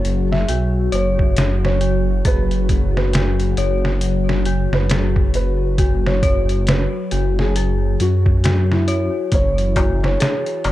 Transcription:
0.00 9.34 F#3 medium
0.00 0.49 F#4 medium
0.00 9.34 F#4 medium
0.00 2.25 G#4 medium
0.00 0.24 C#5 medium
0.00 0.92 C#5 loud
0.05 0.45 F#1 loud
0.05 closed hi-hat medium
0.32 0.88 E5 medium
0.32 snare soft
0.49 0.89 B1 medium
0.49 0.90 F#4 medium
0.49 closed hi-hat medium
0.92 2.22 F#1 medium
0.92 1.35 C#5 loud
0.92 1.56 C#5 loud
0.92 closed hi-hat medium
1.19 kick medium
1.37 snare loud
1.37 closed hi-hat medium
1.65 2.21 C#5 medium
1.65 snare soft
1.81 2.22 F#4 medium
1.81 closed hi-hat medium
2.25 3.54 F#1 medium
2.25 2.68 G#4 medium
2.25 2.89 B4 loud
2.25 kick loud
2.25 closed hi-hat medium
2.51 closed hi-hat soft
2.69 kick medium
2.69 closed hi-hat medium
2.97 3.74 B4 medium
2.97 snare soft
3.13 3.54 F#4 medium
3.13 snare loud
3.13 closed hi-hat medium
3.40 closed hi-hat soft
3.57 4.67 F#1 loud
3.57 4.00 C#5 medium
3.57 closed hi-hat medium
3.85 snare soft
4.01 closed hi-hat loud
4.29 snare medium
4.46 4.87 F#4 medium
4.46 closed hi-hat medium
4.72 5.31 F#1 medium
4.72 5.30 B4 medium
4.72 snare soft
4.90 5.33 G#4 medium
4.90 snare loud
4.90 closed hi-hat medium
5.16 kick loud
5.34 6.88 F#1 medium
5.34 5.97 B4 loud
5.34 closed hi-hat medium
5.78 6.20 F#4 medium
5.78 kick loud
5.78 closed hi-hat medium
6.06 6.62 C#5 medium
6.06 snare medium
6.23 6.65 C#5 loud
6.23 kick medium
6.23 closed hi-hat medium
6.49 closed hi-hat soft
6.67 7.30 B4 medium
6.67 snare loud
6.67 closed hi-hat medium
7.11 7.96 F#1 loud
7.11 7.52 F#4 medium
7.11 closed hi-hat medium
7.39 7.95 G#4 medium
7.39 snare soft
7.56 7.98 G#4 medium
7.56 closed hi-hat medium
8.00 9.09 F#2 medium
8.00 8.63 F#4 medium
8.00 closed hi-hat medium
8.26 kick loud
8.44 8.84 F#4 medium
8.44 snare loud
8.44 closed hi-hat medium
8.72 9.28 E4 medium
8.72 snare soft
8.88 9.30 C#5 loud
8.88 closed hi-hat medium
9.31 10.17 F#1 loud
9.31 10.71 E3 medium
9.31 10.71 E4 medium
9.31 9.95 C#5 loud
9.31 kick loud
9.31 closed hi-hat medium
9.31 darbuka tek soft
9.58 closed hi-hat soft
9.76 10.16 F#4 medium
9.76 kick medium
9.76 closed hi-hat medium
9.76 darbuka tek loud
10.04 10.71 C#5 medium
10.04 snare soft
10.04 darbuka tek soft
10.20 10.62 G#4 medium
10.20 snare loud
10.20 closed hi-hat medium
10.20 darbuka tek soft
10.46 closed hi-hat soft
10.64 10.71 F#1 loud
10.64 closed hi-hat medium
10.64 darbuka tek medium

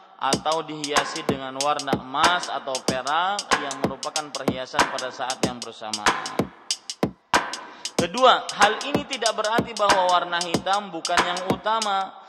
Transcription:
0.33 kick loud
0.33 closed hi-hat medium
0.52 closed hi-hat soft
0.84 closed hi-hat medium
0.97 clap loud
0.97 closed hi-hat medium
1.16 closed hi-hat soft
1.29 kick loud
1.61 closed hi-hat medium
1.79 closed hi-hat soft
1.93 kick loud
2.24 clap loud
2.24 closed hi-hat medium
2.43 closed hi-hat soft
2.75 closed hi-hat medium
2.88 kick loud
2.88 closed hi-hat medium
3.07 closed hi-hat soft
3.39 closed hi-hat medium
3.52 clap loud
3.52 closed hi-hat medium
3.71 closed hi-hat soft
3.84 kick loud
4.03 closed hi-hat soft
4.16 closed hi-hat medium
4.35 closed hi-hat soft
4.48 kick loud
4.80 clap loud
4.80 closed hi-hat medium
4.98 closed hi-hat soft
5.30 closed hi-hat medium
5.43 kick loud
5.43 closed hi-hat medium
5.62 closed hi-hat soft
5.93 closed hi-hat medium
6.07 clap loud
6.07 closed hi-hat medium
6.26 closed hi-hat soft
6.39 kick loud
6.71 closed hi-hat medium
6.90 closed hi-hat soft
7.03 kick loud
7.34 clap loud
7.34 closed hi-hat medium
7.53 closed hi-hat soft
7.85 closed hi-hat medium
7.99 kick loud
7.99 closed hi-hat medium
8.18 closed hi-hat soft
8.49 closed hi-hat soft
8.62 clap loud
8.62 closed hi-hat medium
8.81 closed hi-hat soft
8.95 kick loud
9.13 closed hi-hat soft
9.26 closed hi-hat medium
9.45 closed hi-hat soft
9.58 kick loud
9.77 closed hi-hat soft
9.90 clap loud
9.90 closed hi-hat medium
10.09 closed hi-hat soft
10.41 closed hi-hat soft
10.54 kick loud
10.54 closed hi-hat medium
10.73 closed hi-hat soft
11.05 closed hi-hat soft
11.18 clap loud
11.18 closed hi-hat medium
11.37 closed hi-hat soft
11.50 kick loud
11.82 closed hi-hat medium

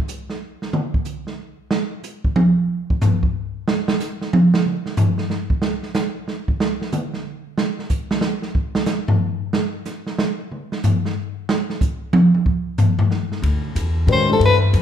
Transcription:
0.08 hi-hat pedal medium
0.30 snare soft
0.62 snare soft
0.73 mid tom medium
0.94 kick medium
1.05 hi-hat pedal medium
1.27 snare soft
1.71 snare medium
2.03 hi-hat pedal medium
2.24 kick medium
2.36 high tom loud
2.90 kick medium
3.01 floor tom loud
3.01 hi-hat pedal medium
3.23 kick medium
3.68 snare loud
3.88 snare loud
4.00 snare soft
4.00 hi-hat pedal medium
4.21 snare soft
4.33 high tom loud
4.54 snare medium
4.66 mid tom soft
4.86 snare soft
4.97 floor tom loud
4.97 hi-hat pedal medium
5.18 snare soft
5.30 snare medium
5.50 kick medium
5.62 snare medium
5.83 snare soft
5.94 snare medium
5.94 hi-hat pedal soft
6.28 snare soft
6.48 kick medium
6.60 snare medium
6.82 snare soft
6.92 hi-hat pedal medium
6.92 mid tom medium
7.14 snare soft
7.58 snare medium
7.79 snare soft
7.90 kick medium
7.90 hi-hat pedal medium
8.11 snare medium
8.21 snare medium
8.42 snare soft
8.55 kick medium
8.75 snare medium
8.86 snare medium
8.86 hi-hat pedal medium
9.08 floor tom loud
9.53 snare loud
9.85 snare soft
9.85 hi-hat pedal medium
10.07 snare soft
10.18 snare medium
10.52 mid tom soft
10.72 snare medium
10.83 floor tom medium
10.83 hi-hat pedal medium
11.05 snare medium
11.49 snare medium
11.70 snare soft
11.81 kick medium
11.81 hi-hat pedal medium
12.13 high tom loud
12.34 high tom soft
12.46 kick medium
12.78 floor tom loud
12.78 hi-hat pedal medium
12.99 floor tom loud
13.11 snare soft
13.32 snare soft
13.42 13.75 D2 medium
13.42 ride medium
13.75 14.06 E2 medium
13.75 hi-hat pedal medium
13.75 ride medium
14.07 14.39 A2 medium
14.07 14.28 D#3 medium
14.07 14.28 G#3 soft
14.07 14.28 C#4 soft
14.07 14.28 F#4 soft
14.07 14.28 B4 medium
14.07 ride medium
14.12 14.30 C5 medium
14.29 14.58 E3 medium
14.29 14.58 A3 soft
14.29 14.59 D4 soft
14.29 14.59 G4 soft
14.29 14.43 A4 medium
14.29 14.59 C5 medium
14.40 14.72 G2 medium
14.40 ride medium
14.45 14.57 B4 medium
14.73 14.82 F2 medium
14.73 hi-hat pedal medium
14.73 ride medium

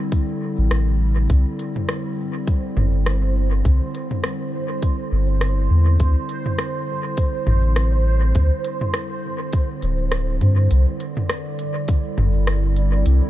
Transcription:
0.00 5.98 D3 medium
0.00 10.71 G3 medium
0.00 10.71 C4 medium
0.00 10.71 E4 medium
0.12 kick loud
0.12 closed hi-hat soft
0.58 0.69 A1 medium
0.71 1.27 A1 medium
0.71 cross-stick medium
0.71 closed hi-hat soft
1.30 1.45 C2 medium
1.30 10.73 C5 medium
1.30 kick loud
1.30 closed hi-hat soft
1.59 closed hi-hat soft
1.76 mid tom medium
1.89 cross-stick medium
1.89 closed hi-hat soft
2.48 kick loud
2.48 closed hi-hat soft
2.77 3.63 G1 medium
2.77 mid tom medium
3.06 cross-stick medium
3.06 closed hi-hat soft
3.65 3.80 C2 loud
3.65 kick loud
3.65 closed hi-hat soft
3.95 closed hi-hat soft
4.11 mid tom medium
4.24 cross-stick medium
4.24 closed hi-hat soft
4.82 kick loud
4.82 closed hi-hat soft
5.12 5.69 G1 medium
5.41 cross-stick medium
5.41 closed hi-hat soft
5.71 5.97 E2 medium
6.00 6.15 D2 medium
6.00 13.29 D3 medium
6.00 kick loud
6.00 closed hi-hat soft
6.29 closed hi-hat soft
6.46 mid tom medium
6.59 cross-stick medium
6.59 closed hi-hat soft
7.17 kick loud
7.17 closed hi-hat medium
7.47 8.33 A1 loud
7.47 mid tom medium
7.76 cross-stick medium
7.76 closed hi-hat soft
8.35 8.50 D2 medium
8.35 kick loud
8.35 closed hi-hat soft
8.65 closed hi-hat soft
8.81 mid tom medium
8.94 cross-stick medium
8.94 closed hi-hat soft
9.53 kick loud
9.53 closed hi-hat medium
9.82 10.39 D1 medium
9.82 closed hi-hat soft
10.12 cross-stick medium
10.12 closed hi-hat medium
10.41 10.68 G2 medium
10.41 closed hi-hat soft
10.41 mid tom medium
10.71 10.86 C2 medium
10.71 13.29 D5 medium
10.71 closed hi-hat medium
11.00 closed hi-hat soft
11.17 mid tom medium
11.29 13.29 G3 medium
11.29 cross-stick medium
11.29 closed hi-hat medium
11.57 13.29 E4 medium
11.57 closed hi-hat soft
11.88 kick loud
11.88 closed hi-hat medium
12.18 13.04 G1 loud
12.18 mid tom medium
12.37 13.29 C4 medium
12.47 cross-stick medium
12.47 closed hi-hat medium
12.76 closed hi-hat soft
13.06 13.21 C2 loud
13.06 closed hi-hat soft

